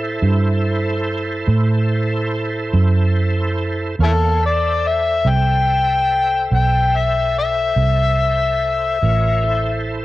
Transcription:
0.00 0.18 A2 medium
0.00 3.95 E4 medium
0.00 3.96 A4 medium
0.00 3.96 C5 medium
0.22 1.44 G2 medium
1.48 2.70 A2 medium
2.73 3.96 F#2 medium
3.99 5.21 E2 medium
3.99 4.42 A#3 medium
3.99 4.42 C#5 medium
3.99 4.42 F5 medium
4.03 4.12 E4 medium
4.03 4.42 A4 medium
4.43 8.99 A4 medium
4.43 8.99 C5 medium
4.43 4.89 D5 medium
4.43 8.99 E5 medium
4.87 5.31 E5 medium
5.25 6.47 C2 medium
5.29 6.49 G5 medium
6.51 7.73 B1 medium
6.51 6.98 G5 medium
6.97 7.35 E5 medium
7.39 9.84 E5 medium
7.76 8.98 C2 medium
9.02 10.05 A1 medium
9.02 9.44 F4 medium
9.02 9.44 A#4 medium
9.02 9.44 C#5 medium
9.43 10.05 E4 medium
9.43 10.05 A4 medium
9.43 10.05 C5 medium

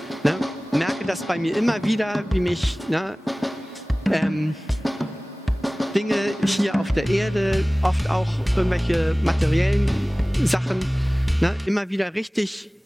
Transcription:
0.10 snare medium
0.25 snare loud
0.41 snare loud
0.72 snare loud
0.88 snare loud
0.88 hi-hat pedal medium
1.04 high tom medium
1.20 snare soft
1.36 mid tom soft
1.52 snare medium
1.68 mid tom loud
1.83 hi-hat pedal medium
1.83 mid tom medium
2.15 mid tom loud
2.31 kick medium
2.47 floor tom loud
2.63 kick medium
2.79 snare soft
2.79 hi-hat pedal medium
3.27 snare loud
3.42 snare loud
3.75 hi-hat pedal medium
3.90 kick medium
4.06 high tom loud
4.22 high tom loud
4.69 kick medium
4.69 hi-hat pedal medium
4.85 snare loud
5.00 mid tom loud
5.48 kick medium
5.64 snare loud
5.64 hi-hat pedal medium
5.80 snare loud
6.11 snare loud
6.27 snare medium
6.43 high tom loud
6.58 snare soft
6.58 hi-hat pedal medium
6.74 high tom loud
6.90 kick medium
7.04 7.51 A#1 medium
7.04 ride medium
7.52 7.98 D2 loud
7.52 hi-hat pedal medium
7.52 ride medium
7.85 ride medium
7.99 8.45 A1 loud
7.99 ride medium
8.46 8.92 A#1 medium
8.46 hi-hat pedal medium
8.46 ride medium
8.79 ride medium
8.94 9.40 D2 loud
8.94 ride medium
9.26 snare medium
9.26 ride medium
9.41 9.86 C2 loud
9.41 hi-hat pedal medium
9.41 ride medium
9.73 ride medium
9.87 10.33 G1 loud
9.87 snare soft
9.87 ride medium
10.19 kick medium
10.34 10.80 B1 medium
10.34 hi-hat pedal medium
10.34 ride medium
10.66 snare soft
10.81 11.27 C2 medium
10.81 ride medium
11.28 11.69 D2 loud
11.28 hi-hat pedal medium
11.28 ride medium
11.60 ride medium

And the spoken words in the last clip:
ne, merke das bei mir immer wieder, wie mich ne, ähm, Dinge hier auf der Erde, oft auch irgendwelche materiellen Sachen, ne, immer wieder richtig,